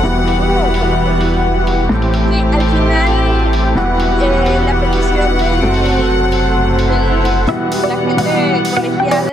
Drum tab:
HH |--o---o---o---o-|-oo---o---o---o-|--o---o---o---o-|-oo---o---o---o-|

HH |--o---o---o---o-|